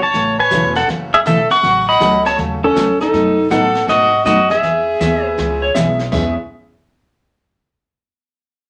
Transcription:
0.01 C#5 A5
0.14 A1 C#3 E3 A3 C#4 F#4, brush sweep, kick, snare
0.38 B4 C#5 G#5
0.51 E1 C#3 E3 F#3 A3 C#4 E4 F#4, kick, snare, hi-hat pedal
0.75 A4 F#5, snare
0.88 F#1 C#3 E3 A3 C#4 F#4, brush sweep, kick, snare
1.13 G#4 E5
1.26 B1 C#3 E3 A3 C#4 F#4 A4 E5, kick, snare, hi-hat pedal
1.49 F#5 C#6, muted upright bass stroke, snare
1.63 A1 C#3 F#3 A3 C#4 F#4, brush sweep, kick, snare
1.87 D#5 F#5 B5
2.00 C#2 C#3 F#3 A3 C#4 F#4 A4, kick, snare, hi-hat pedal
2.25 C#5 A5, snare
2.38 D#2 C#3 F#3 A3 C#4 F#4, brush sweep, kick, snare
2.63 C#4 A4
2.75 E2 C#3 F#3 A3 C#4 F#4, kick, snare, hi-hat pedal
3.00 D#4 A4, snare
3.13 F#2 B2 F#3 A3 D#4 F#4, brush sweep, kick, snare
3.50 A2 B2 F#3 A3 B3 D#4 F#4 A4 F#5, kick, snare, hi-hat pedal
3.75 snare
3.87 G#2 B2 F#3 A3 D#4 F#4 D#5, brush sweep, kick, snare
4.25 F#2 B2 F#3 A3 D#4 F#4 D#5, kick, snare, hi-hat pedal
4.50 G#4 E5, snare
4.62 E2 E3 B3 C#4 G#4, brush sweep, kick, snare
5.00 D#2 E3 B3 C#4 G#4 E5, kick, snare, hi-hat pedal
5.25 B4
5.37 C#2 E3 B3 C#4 G#4, brush sweep, kick, snare
5.62 C#5
5.74 B1 E3 G#3 B3 C#4 E4 G#4 E5, kick, snare, hi-hat pedal
5.99 snare
6.12 E2 E3 G#3 B3 C#4 E4 G#4 E5, kick, snare, crash

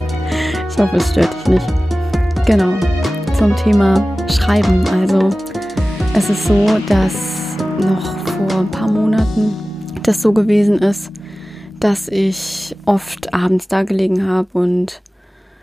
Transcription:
Already playing: D#2 D#3 B3 D#4 F#4 A#4
0.09 F#5, closed hi-hat
0.32 D#4, closed hi-hat
0.54 F#4, closed hi-hat
0.77 F#4 G#5, closed hi-hat
1.00 D#2 F4 F#5, kick, snare, clap
1.22 D#4, snare, clap, closed hi-hat
1.45 A#2 C#4, kick, closed hi-hat
1.57 cross-stick
1.68 D#2 D#4, kick, closed hi-hat
1.91 F4, closed hi-hat
2.13 D#2 G#3 C#4 F4 A#4, kick, closed hi-hat
2.36 D#2 F#4 F5, kick, closed hi-hat
2.44 closed hi-hat
2.52 closed hi-hat
2.59 F#4 D#5, closed hi-hat
2.82 D#2 F4, kick, closed hi-hat
3.04 D#3 D#4, snare, clap, closed hi-hat
3.27 D#2 C#4 C#5, kick, closed hi-hat
3.39 cross-stick
3.50 B3
3.73 F5, closed hi-hat
3.95 C#4, closed hi-hat
4.18 F4, closed hi-hat
4.30 D#2, kick
4.41 F#4 F#5, closed hi-hat
4.49 F#2, closed hi-hat
4.56 closed hi-hat
4.63 D#2 F4 F5, kick, snare, clap
4.86 D#4, snare, clap, closed hi-hat
5.09 C#4, cross-stick, closed hi-hat
5.20 cross-stick
5.31 D#4, closed hi-hat
5.39 closed hi-hat
5.47 closed hi-hat
5.55 F4, closed hi-hat
5.62 closed hi-hat
5.70 closed hi-hat
5.76 D#3 F#3 A#3 D#4, kick, closed hi-hat, downlifter
6.00 F#4, kick, closed hi-hat
6.08 closed hi-hat
6.15 closed hi-hat
6.23 F#4, closed hi-hat
6.44 D#3 F#3 A#3 D#4 F4, kick, closed hi-hat
6.68 D#4, snare, clap, closed hi-hat
6.89 D#3 F#3 A#3 C#4 D#4, kick, closed hi-hat
7.02 cross-stick
7.14 B3
7.35 D#3 F#3 A#3 D#4, closed hi-hat
7.57 D#3 F#3 A#3 D#4 F#4, closed hi-hat
7.81 F#4, closed hi-hat
7.91 D#3 F#3 A#3 D#4
8.04 F#4, closed hi-hat
8.26 D#3 F#3 A#3 D#4 F4, snare, clap
8.50 D#4, snare, clap, closed hi-hat
8.73 C#4, closed hi-hat
8.95 D#4
9.11 D#3
9.16 F#3 F#4, kick, crash
9.21 A#3
9.26 D#4

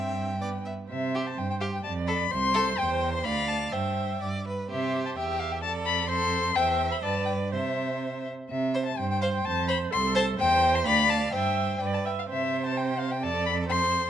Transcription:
Already playing: G2 C4 E5 G5
0.41 B3 D5
0.65 E5
0.89 C3 C5 E5
1.15 G4
1.27 A5
1.37 G2 G5
1.50 G5
1.60 G4 F5
1.73 G5
1.84 F2 D5 A5
2.07 A4 B5
2.31 C2 C5 C6
2.54 A4
2.78 E2 C5 G5
3.13 C6
3.24 D2 D5 F5 B5
3.48 A5
3.72 G2 C5 E5 G5
4.21 G2 D5
4.47 B4
4.69 C3 G4 C5 E5
5.06 A5
5.17 E2 G4 E5 G5
5.29 G5
5.39 F5
5.52 G5
5.62 F2 A4 D5 A5
5.85 B5
6.09 A4 C5 C6
6.56 E2 C5 E5 G5
6.92 B5
7.03 G2 B4 D5 A5
7.25 G5
7.51 C3 C5 E5
8.50 C3 E5
8.74 C5
8.85 A5
8.98 G2 C5 G5
9.11 G5
9.22 C5 F5
9.34 G5
9.45 F2 A5
9.68 C5 B5
9.91 C2 A4 C6
10.15 C5 A5
10.39 E2 C5 G5
10.75 C6
10.86 D2 D5 F5 B5
11.10 A5
11.33 G2 C5 E5 G5
11.81 G2 B4 D5
11.94 A5
12.05 E5 G5
12.19 F5
12.29 C3 C5 E5
12.66 A5
12.77 G5
12.89 G5
12.99 F5
13.11 G5
13.23 F2 A4 D5 A5
13.46 B5
13.69 C5 C6

